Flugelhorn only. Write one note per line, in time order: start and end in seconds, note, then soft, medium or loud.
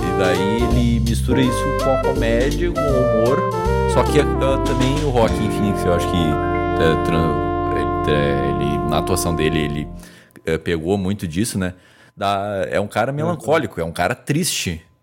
0.02 0.39 G4 medium
0.37 0.59 A#4 medium
0.61 0.71 F4 medium
1.32 1.47 A#4 medium
1.46 1.83 C5 medium
1.82 2.04 E5 medium
2.04 2.11 A#4 medium
2.77 2.93 E5 medium
2.91 3.30 D5 medium
3.28 3.52 C5 medium
3.52 3.69 A4 medium
3.67 3.94 A#4 medium
3.93 4.10 A4 medium
4.09 4.37 G4 medium
4.36 4.96 E4 medium
5.29 9.96 F4 medium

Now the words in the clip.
e daí ele é. mistura isso com a comédia, com o humor. Só que uh, também o Rockin' Phoenix, eu acho que uh, ele, uh, ele, na atuação dele, ele eh, pegou muito disso, né? Da, é um cara melancólico, é um cara triste.